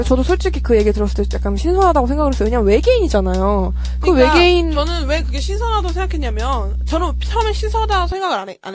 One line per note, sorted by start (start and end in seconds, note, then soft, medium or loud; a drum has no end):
0.04 8.12 B1 medium
0.29 open hi-hat medium
0.42 open hi-hat soft
0.80 open hi-hat medium
1.31 open hi-hat medium
1.82 open hi-hat medium
2.32 open hi-hat medium
2.46 open hi-hat soft
2.83 open hi-hat medium
3.34 open hi-hat medium
3.85 open hi-hat medium
4.36 open hi-hat medium
4.49 open hi-hat soft
4.87 open hi-hat medium
5.38 open hi-hat medium
5.88 open hi-hat medium
6.39 open hi-hat medium
6.53 open hi-hat soft
6.90 open hi-hat medium
7.41 open hi-hat medium
7.92 open hi-hat medium